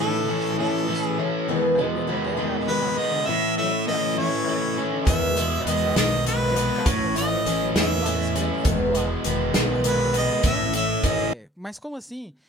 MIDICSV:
0, 0, Header, 1, 6, 480
1, 0, Start_track
1, 0, Key_signature, 4, "major"
1, 0, Tempo, 597015
1, 1193, Time_signature, 6, 3, 24, 8
1, 9112, End_track
2, 0, Start_track
2, 0, Title_t, "Harmonica"
2, 0, Program_c, 0, 22
2, 0, Note_on_c, 0, 69, 69
2, 440, Note_off_c, 0, 69, 0
2, 471, Note_on_c, 0, 69, 68
2, 833, Note_off_c, 0, 69, 0
2, 833, Note_on_c, 0, 68, 68
2, 980, Note_off_c, 0, 68, 0
2, 2152, Note_on_c, 0, 71, 87
2, 2395, Note_on_c, 0, 75, 86
2, 2407, Note_off_c, 0, 71, 0
2, 2623, Note_on_c, 0, 76, 100
2, 2635, Note_off_c, 0, 75, 0
2, 2868, Note_off_c, 0, 76, 0
2, 2873, Note_on_c, 0, 76, 84
2, 3096, Note_off_c, 0, 76, 0
2, 3113, Note_on_c, 0, 75, 84
2, 3363, Note_on_c, 0, 73, 88
2, 3375, Note_off_c, 0, 75, 0
2, 3898, Note_off_c, 0, 73, 0
2, 4078, Note_on_c, 0, 76, 92
2, 4524, Note_off_c, 0, 76, 0
2, 4564, Note_on_c, 0, 75, 80
2, 4782, Note_off_c, 0, 75, 0
2, 4800, Note_on_c, 0, 75, 89
2, 5020, Note_off_c, 0, 75, 0
2, 5046, Note_on_c, 0, 71, 84
2, 5528, Note_on_c, 0, 73, 85
2, 5540, Note_off_c, 0, 71, 0
2, 5761, Note_off_c, 0, 73, 0
2, 5769, Note_on_c, 0, 75, 86
2, 6209, Note_off_c, 0, 75, 0
2, 6258, Note_on_c, 0, 76, 81
2, 6754, Note_off_c, 0, 76, 0
2, 7932, Note_on_c, 0, 71, 79
2, 8146, Note_off_c, 0, 71, 0
2, 8178, Note_on_c, 0, 75, 82
2, 8389, Note_off_c, 0, 75, 0
2, 8408, Note_on_c, 0, 76, 91
2, 8623, Note_off_c, 0, 76, 0
2, 8650, Note_on_c, 0, 76, 88
2, 8882, Note_on_c, 0, 75, 81
2, 8894, Note_off_c, 0, 76, 0
2, 9112, Note_off_c, 0, 75, 0
2, 9112, End_track
3, 0, Start_track
3, 0, Title_t, "Twelve-string acoustic guitar"
3, 0, Program_c, 1, 25
3, 0, Note_on_c, 1, 64, 48
3, 6, Note_on_c, 1, 61, 39
3, 16, Note_on_c, 1, 57, 34
3, 227, Note_off_c, 1, 57, 0
3, 230, Note_on_c, 1, 52, 55
3, 231, Note_off_c, 1, 61, 0
3, 234, Note_off_c, 1, 64, 0
3, 237, Note_on_c, 1, 57, 53
3, 241, Note_on_c, 1, 61, 60
3, 246, Note_on_c, 1, 64, 61
3, 469, Note_off_c, 1, 64, 0
3, 472, Note_off_c, 1, 52, 0
3, 472, Note_off_c, 1, 61, 0
3, 475, Note_off_c, 1, 57, 0
3, 479, Note_on_c, 1, 64, 57
3, 482, Note_on_c, 1, 61, 59
3, 484, Note_on_c, 1, 57, 56
3, 489, Note_on_c, 1, 45, 49
3, 489, Note_on_c, 1, 52, 52
3, 703, Note_off_c, 1, 52, 0
3, 710, Note_off_c, 1, 57, 0
3, 713, Note_on_c, 1, 52, 57
3, 716, Note_off_c, 1, 64, 0
3, 717, Note_off_c, 1, 61, 0
3, 719, Note_on_c, 1, 57, 62
3, 721, Note_off_c, 1, 45, 0
3, 726, Note_on_c, 1, 61, 59
3, 731, Note_on_c, 1, 64, 67
3, 944, Note_off_c, 1, 64, 0
3, 950, Note_off_c, 1, 61, 0
3, 953, Note_off_c, 1, 52, 0
3, 954, Note_on_c, 1, 64, 44
3, 956, Note_off_c, 1, 57, 0
3, 959, Note_on_c, 1, 61, 40
3, 966, Note_on_c, 1, 57, 34
3, 1192, Note_on_c, 1, 40, 74
3, 1193, Note_off_c, 1, 64, 0
3, 1195, Note_off_c, 1, 57, 0
3, 1196, Note_off_c, 1, 61, 0
3, 1196, Note_on_c, 1, 47, 71
3, 1198, Note_on_c, 1, 51, 71
3, 1198, Note_on_c, 1, 56, 77
3, 1201, Note_on_c, 1, 59, 77
3, 1202, Note_on_c, 1, 68, 84
3, 1421, Note_off_c, 1, 68, 0
3, 1426, Note_off_c, 1, 59, 0
3, 1430, Note_on_c, 1, 68, 55
3, 1432, Note_off_c, 1, 40, 0
3, 1433, Note_off_c, 1, 56, 0
3, 1434, Note_off_c, 1, 47, 0
3, 1435, Note_off_c, 1, 51, 0
3, 1436, Note_on_c, 1, 59, 47
3, 1442, Note_on_c, 1, 56, 45
3, 1448, Note_on_c, 1, 51, 40
3, 1655, Note_off_c, 1, 51, 0
3, 1665, Note_on_c, 1, 51, 64
3, 1666, Note_off_c, 1, 56, 0
3, 1671, Note_off_c, 1, 59, 0
3, 1672, Note_off_c, 1, 68, 0
3, 1675, Note_on_c, 1, 56, 69
3, 1680, Note_on_c, 1, 59, 69
3, 1685, Note_on_c, 1, 68, 71
3, 1893, Note_off_c, 1, 68, 0
3, 1895, Note_off_c, 1, 59, 0
3, 1898, Note_off_c, 1, 51, 0
3, 1898, Note_off_c, 1, 56, 0
3, 1902, Note_on_c, 1, 68, 73
3, 1904, Note_on_c, 1, 59, 64
3, 1908, Note_on_c, 1, 51, 61
3, 1908, Note_on_c, 1, 56, 68
3, 1910, Note_on_c, 1, 47, 56
3, 1911, Note_on_c, 1, 40, 56
3, 2140, Note_off_c, 1, 51, 0
3, 2145, Note_off_c, 1, 56, 0
3, 2147, Note_off_c, 1, 68, 0
3, 2149, Note_off_c, 1, 59, 0
3, 2150, Note_on_c, 1, 51, 61
3, 2151, Note_off_c, 1, 47, 0
3, 2152, Note_off_c, 1, 40, 0
3, 2154, Note_on_c, 1, 56, 59
3, 2162, Note_on_c, 1, 59, 57
3, 2165, Note_on_c, 1, 68, 67
3, 2379, Note_off_c, 1, 68, 0
3, 2385, Note_off_c, 1, 59, 0
3, 2389, Note_on_c, 1, 68, 50
3, 2391, Note_off_c, 1, 51, 0
3, 2393, Note_off_c, 1, 56, 0
3, 2395, Note_on_c, 1, 59, 45
3, 2402, Note_on_c, 1, 56, 37
3, 2406, Note_on_c, 1, 51, 35
3, 2627, Note_on_c, 1, 45, 63
3, 2630, Note_off_c, 1, 51, 0
3, 2631, Note_off_c, 1, 56, 0
3, 2631, Note_off_c, 1, 68, 0
3, 2633, Note_on_c, 1, 52, 69
3, 2634, Note_off_c, 1, 59, 0
3, 2635, Note_on_c, 1, 57, 67
3, 2638, Note_on_c, 1, 61, 69
3, 2639, Note_on_c, 1, 64, 76
3, 2863, Note_off_c, 1, 64, 0
3, 2869, Note_off_c, 1, 61, 0
3, 2870, Note_off_c, 1, 45, 0
3, 2873, Note_off_c, 1, 52, 0
3, 2873, Note_on_c, 1, 64, 45
3, 2874, Note_off_c, 1, 57, 0
3, 2878, Note_on_c, 1, 61, 41
3, 2885, Note_on_c, 1, 57, 34
3, 3101, Note_off_c, 1, 57, 0
3, 3101, Note_on_c, 1, 52, 50
3, 3104, Note_off_c, 1, 61, 0
3, 3108, Note_off_c, 1, 64, 0
3, 3110, Note_on_c, 1, 57, 61
3, 3114, Note_on_c, 1, 61, 61
3, 3118, Note_on_c, 1, 64, 54
3, 3343, Note_off_c, 1, 64, 0
3, 3347, Note_off_c, 1, 52, 0
3, 3348, Note_off_c, 1, 61, 0
3, 3352, Note_off_c, 1, 57, 0
3, 3353, Note_on_c, 1, 64, 61
3, 3358, Note_on_c, 1, 61, 57
3, 3362, Note_on_c, 1, 57, 49
3, 3364, Note_on_c, 1, 45, 46
3, 3364, Note_on_c, 1, 52, 48
3, 3581, Note_off_c, 1, 52, 0
3, 3586, Note_off_c, 1, 57, 0
3, 3591, Note_on_c, 1, 52, 51
3, 3593, Note_off_c, 1, 61, 0
3, 3593, Note_off_c, 1, 64, 0
3, 3596, Note_on_c, 1, 57, 57
3, 3598, Note_off_c, 1, 45, 0
3, 3602, Note_on_c, 1, 61, 58
3, 3606, Note_on_c, 1, 64, 56
3, 3820, Note_off_c, 1, 64, 0
3, 3828, Note_off_c, 1, 61, 0
3, 3830, Note_on_c, 1, 64, 41
3, 3832, Note_off_c, 1, 52, 0
3, 3834, Note_off_c, 1, 57, 0
3, 3838, Note_on_c, 1, 61, 41
3, 3844, Note_on_c, 1, 57, 36
3, 4062, Note_on_c, 1, 40, 69
3, 4063, Note_on_c, 1, 47, 65
3, 4065, Note_off_c, 1, 57, 0
3, 4066, Note_on_c, 1, 51, 66
3, 4068, Note_on_c, 1, 56, 70
3, 4069, Note_off_c, 1, 61, 0
3, 4070, Note_off_c, 1, 64, 0
3, 4072, Note_on_c, 1, 59, 69
3, 4073, Note_on_c, 1, 68, 74
3, 4301, Note_off_c, 1, 68, 0
3, 4303, Note_off_c, 1, 59, 0
3, 4308, Note_off_c, 1, 40, 0
3, 4308, Note_off_c, 1, 47, 0
3, 4309, Note_off_c, 1, 56, 0
3, 4310, Note_off_c, 1, 51, 0
3, 4310, Note_on_c, 1, 68, 43
3, 4312, Note_on_c, 1, 59, 40
3, 4319, Note_on_c, 1, 56, 40
3, 4324, Note_on_c, 1, 51, 36
3, 4540, Note_off_c, 1, 51, 0
3, 4542, Note_off_c, 1, 56, 0
3, 4550, Note_on_c, 1, 51, 53
3, 4552, Note_off_c, 1, 68, 0
3, 4552, Note_on_c, 1, 56, 59
3, 4553, Note_off_c, 1, 59, 0
3, 4562, Note_on_c, 1, 68, 57
3, 4563, Note_on_c, 1, 59, 67
3, 4781, Note_off_c, 1, 68, 0
3, 4783, Note_off_c, 1, 56, 0
3, 4784, Note_off_c, 1, 59, 0
3, 4788, Note_off_c, 1, 51, 0
3, 4791, Note_on_c, 1, 68, 54
3, 4793, Note_on_c, 1, 56, 59
3, 4794, Note_on_c, 1, 59, 56
3, 4798, Note_on_c, 1, 47, 48
3, 4798, Note_on_c, 1, 51, 53
3, 4801, Note_on_c, 1, 40, 46
3, 5020, Note_off_c, 1, 51, 0
3, 5027, Note_off_c, 1, 56, 0
3, 5030, Note_on_c, 1, 51, 54
3, 5032, Note_off_c, 1, 68, 0
3, 5034, Note_off_c, 1, 59, 0
3, 5036, Note_off_c, 1, 47, 0
3, 5037, Note_off_c, 1, 40, 0
3, 5037, Note_on_c, 1, 56, 57
3, 5043, Note_on_c, 1, 59, 60
3, 5045, Note_on_c, 1, 68, 61
3, 5260, Note_off_c, 1, 68, 0
3, 5269, Note_off_c, 1, 59, 0
3, 5269, Note_on_c, 1, 68, 45
3, 5272, Note_off_c, 1, 51, 0
3, 5272, Note_off_c, 1, 56, 0
3, 5279, Note_on_c, 1, 59, 48
3, 5282, Note_on_c, 1, 56, 39
3, 5288, Note_on_c, 1, 51, 35
3, 5510, Note_on_c, 1, 45, 70
3, 5512, Note_off_c, 1, 68, 0
3, 5514, Note_off_c, 1, 51, 0
3, 5516, Note_off_c, 1, 59, 0
3, 5517, Note_off_c, 1, 56, 0
3, 5517, Note_on_c, 1, 52, 66
3, 5520, Note_on_c, 1, 57, 68
3, 5521, Note_on_c, 1, 61, 76
3, 5522, Note_on_c, 1, 64, 74
3, 5744, Note_off_c, 1, 64, 0
3, 5752, Note_off_c, 1, 45, 0
3, 5753, Note_off_c, 1, 61, 0
3, 5754, Note_on_c, 1, 64, 40
3, 5756, Note_off_c, 1, 52, 0
3, 5757, Note_off_c, 1, 57, 0
3, 5763, Note_on_c, 1, 61, 41
3, 5767, Note_on_c, 1, 57, 35
3, 5987, Note_off_c, 1, 57, 0
3, 5991, Note_off_c, 1, 61, 0
3, 5991, Note_on_c, 1, 52, 57
3, 5994, Note_off_c, 1, 64, 0
3, 5997, Note_on_c, 1, 57, 59
3, 6001, Note_on_c, 1, 61, 65
3, 6011, Note_on_c, 1, 64, 59
3, 6218, Note_off_c, 1, 64, 0
3, 6224, Note_off_c, 1, 61, 0
3, 6227, Note_on_c, 1, 64, 56
3, 6228, Note_off_c, 1, 57, 0
3, 6229, Note_off_c, 1, 52, 0
3, 6233, Note_on_c, 1, 61, 54
3, 6238, Note_on_c, 1, 57, 54
3, 6239, Note_on_c, 1, 52, 53
3, 6243, Note_on_c, 1, 45, 47
3, 6463, Note_off_c, 1, 52, 0
3, 6465, Note_off_c, 1, 57, 0
3, 6471, Note_off_c, 1, 64, 0
3, 6473, Note_on_c, 1, 52, 57
3, 6474, Note_off_c, 1, 61, 0
3, 6475, Note_on_c, 1, 57, 59
3, 6479, Note_off_c, 1, 45, 0
3, 6482, Note_on_c, 1, 61, 60
3, 6484, Note_on_c, 1, 64, 63
3, 6698, Note_off_c, 1, 64, 0
3, 6707, Note_on_c, 1, 64, 47
3, 6710, Note_off_c, 1, 61, 0
3, 6713, Note_off_c, 1, 52, 0
3, 6713, Note_off_c, 1, 57, 0
3, 6720, Note_on_c, 1, 61, 42
3, 6722, Note_on_c, 1, 57, 37
3, 6945, Note_on_c, 1, 40, 72
3, 6951, Note_off_c, 1, 64, 0
3, 6952, Note_on_c, 1, 47, 76
3, 6955, Note_off_c, 1, 57, 0
3, 6955, Note_off_c, 1, 61, 0
3, 6955, Note_on_c, 1, 51, 74
3, 6958, Note_on_c, 1, 56, 80
3, 6958, Note_on_c, 1, 59, 84
3, 6958, Note_on_c, 1, 68, 87
3, 7184, Note_off_c, 1, 68, 0
3, 7190, Note_off_c, 1, 40, 0
3, 7193, Note_off_c, 1, 47, 0
3, 7193, Note_off_c, 1, 59, 0
3, 7194, Note_on_c, 1, 68, 54
3, 7195, Note_off_c, 1, 51, 0
3, 7196, Note_off_c, 1, 56, 0
3, 7202, Note_on_c, 1, 59, 48
3, 7209, Note_on_c, 1, 56, 41
3, 7213, Note_on_c, 1, 51, 45
3, 7430, Note_off_c, 1, 51, 0
3, 7430, Note_off_c, 1, 56, 0
3, 7434, Note_off_c, 1, 68, 0
3, 7438, Note_off_c, 1, 59, 0
3, 7439, Note_on_c, 1, 51, 62
3, 7440, Note_on_c, 1, 56, 68
3, 7447, Note_on_c, 1, 59, 68
3, 7455, Note_on_c, 1, 68, 66
3, 7670, Note_off_c, 1, 59, 0
3, 7670, Note_off_c, 1, 68, 0
3, 7676, Note_off_c, 1, 51, 0
3, 7677, Note_off_c, 1, 56, 0
3, 7680, Note_on_c, 1, 59, 69
3, 7680, Note_on_c, 1, 68, 72
3, 7685, Note_on_c, 1, 51, 56
3, 7686, Note_on_c, 1, 56, 58
3, 7689, Note_on_c, 1, 47, 61
3, 7690, Note_on_c, 1, 40, 56
3, 7901, Note_off_c, 1, 51, 0
3, 7907, Note_off_c, 1, 56, 0
3, 7911, Note_on_c, 1, 51, 60
3, 7913, Note_off_c, 1, 59, 0
3, 7916, Note_off_c, 1, 68, 0
3, 7916, Note_on_c, 1, 56, 60
3, 7921, Note_off_c, 1, 47, 0
3, 7922, Note_off_c, 1, 40, 0
3, 7922, Note_on_c, 1, 59, 58
3, 7925, Note_on_c, 1, 68, 67
3, 8144, Note_off_c, 1, 68, 0
3, 8148, Note_off_c, 1, 59, 0
3, 8152, Note_off_c, 1, 51, 0
3, 8154, Note_off_c, 1, 56, 0
3, 8154, Note_on_c, 1, 68, 46
3, 8158, Note_on_c, 1, 59, 46
3, 8167, Note_on_c, 1, 56, 45
3, 8168, Note_on_c, 1, 51, 35
3, 8391, Note_off_c, 1, 51, 0
3, 8391, Note_on_c, 1, 45, 68
3, 8393, Note_off_c, 1, 56, 0
3, 8393, Note_off_c, 1, 68, 0
3, 8394, Note_on_c, 1, 52, 71
3, 8395, Note_off_c, 1, 59, 0
3, 8396, Note_on_c, 1, 57, 67
3, 8399, Note_on_c, 1, 61, 72
3, 8400, Note_on_c, 1, 64, 77
3, 8619, Note_off_c, 1, 64, 0
3, 8627, Note_off_c, 1, 61, 0
3, 8628, Note_on_c, 1, 64, 45
3, 8631, Note_off_c, 1, 45, 0
3, 8633, Note_off_c, 1, 52, 0
3, 8634, Note_off_c, 1, 57, 0
3, 8637, Note_on_c, 1, 61, 41
3, 8646, Note_on_c, 1, 57, 38
3, 8866, Note_off_c, 1, 57, 0
3, 8870, Note_off_c, 1, 64, 0
3, 8870, Note_on_c, 1, 52, 60
3, 8871, Note_off_c, 1, 61, 0
3, 8875, Note_on_c, 1, 57, 56
3, 8881, Note_on_c, 1, 61, 62
3, 8885, Note_on_c, 1, 64, 64
3, 9099, Note_off_c, 1, 64, 0
3, 9106, Note_off_c, 1, 61, 0
3, 9107, Note_off_c, 1, 57, 0
3, 9108, Note_off_c, 1, 52, 0
3, 9112, End_track
4, 0, Start_track
4, 0, Title_t, "Overdriven electric guitar"
4, 0, Program_c, 2, 29
4, 0, Note_on_c, 2, 45, 59
4, 952, Note_off_c, 2, 45, 0
4, 9112, End_track
5, 0, Start_track
5, 0, Title_t, "Fingered electric bass"
5, 0, Program_c, 3, 33
5, 4076, Note_on_c, 3, 40, 93
5, 4470, Note_off_c, 3, 40, 0
5, 4548, Note_on_c, 3, 40, 77
5, 4748, Note_off_c, 3, 40, 0
5, 4791, Note_on_c, 3, 35, 89
5, 5385, Note_off_c, 3, 35, 0
5, 5516, Note_on_c, 3, 33, 96
5, 5911, Note_off_c, 3, 33, 0
5, 5997, Note_on_c, 3, 33, 83
5, 6193, Note_off_c, 3, 33, 0
5, 6232, Note_on_c, 3, 40, 94
5, 6825, Note_off_c, 3, 40, 0
5, 6956, Note_on_c, 3, 28, 93
5, 7350, Note_off_c, 3, 28, 0
5, 7436, Note_on_c, 3, 28, 88
5, 7633, Note_off_c, 3, 28, 0
5, 7678, Note_on_c, 3, 35, 86
5, 8268, Note_off_c, 3, 35, 0
5, 8394, Note_on_c, 3, 33, 94
5, 8788, Note_off_c, 3, 33, 0
5, 8873, Note_on_c, 3, 33, 78
5, 9070, Note_off_c, 3, 33, 0
5, 9112, End_track
6, 0, Start_track
6, 0, Title_t, "Drums"
6, 4075, Note_on_c, 9, 36, 100
6, 4075, Note_on_c, 9, 42, 73
6, 4155, Note_off_c, 9, 36, 0
6, 4156, Note_off_c, 9, 42, 0
6, 4314, Note_on_c, 9, 42, 56
6, 4395, Note_off_c, 9, 42, 0
6, 4557, Note_on_c, 9, 42, 59
6, 4638, Note_off_c, 9, 42, 0
6, 4794, Note_on_c, 9, 38, 88
6, 4794, Note_on_c, 9, 42, 78
6, 4875, Note_off_c, 9, 38, 0
6, 4875, Note_off_c, 9, 42, 0
6, 5036, Note_on_c, 9, 42, 59
6, 5117, Note_off_c, 9, 42, 0
6, 5277, Note_on_c, 9, 42, 56
6, 5357, Note_off_c, 9, 42, 0
6, 5516, Note_on_c, 9, 36, 98
6, 5516, Note_on_c, 9, 42, 76
6, 5596, Note_off_c, 9, 36, 0
6, 5596, Note_off_c, 9, 42, 0
6, 5758, Note_on_c, 9, 42, 56
6, 5838, Note_off_c, 9, 42, 0
6, 6001, Note_on_c, 9, 42, 54
6, 6081, Note_off_c, 9, 42, 0
6, 6237, Note_on_c, 9, 38, 101
6, 6237, Note_on_c, 9, 42, 65
6, 6317, Note_off_c, 9, 38, 0
6, 6317, Note_off_c, 9, 42, 0
6, 6479, Note_on_c, 9, 42, 54
6, 6559, Note_off_c, 9, 42, 0
6, 6718, Note_on_c, 9, 42, 53
6, 6799, Note_off_c, 9, 42, 0
6, 6952, Note_on_c, 9, 42, 69
6, 6956, Note_on_c, 9, 36, 93
6, 7033, Note_off_c, 9, 42, 0
6, 7036, Note_off_c, 9, 36, 0
6, 7193, Note_on_c, 9, 42, 55
6, 7274, Note_off_c, 9, 42, 0
6, 7432, Note_on_c, 9, 42, 57
6, 7512, Note_off_c, 9, 42, 0
6, 7672, Note_on_c, 9, 38, 100
6, 7672, Note_on_c, 9, 42, 72
6, 7752, Note_off_c, 9, 38, 0
6, 7752, Note_off_c, 9, 42, 0
6, 7911, Note_on_c, 9, 42, 61
6, 7992, Note_off_c, 9, 42, 0
6, 8152, Note_on_c, 9, 42, 56
6, 8232, Note_off_c, 9, 42, 0
6, 8388, Note_on_c, 9, 42, 72
6, 8392, Note_on_c, 9, 36, 97
6, 8469, Note_off_c, 9, 42, 0
6, 8473, Note_off_c, 9, 36, 0
6, 8630, Note_on_c, 9, 42, 57
6, 8711, Note_off_c, 9, 42, 0
6, 8872, Note_on_c, 9, 42, 57
6, 8873, Note_on_c, 9, 36, 69
6, 8952, Note_off_c, 9, 42, 0
6, 8953, Note_off_c, 9, 36, 0
6, 9112, End_track
0, 0, End_of_file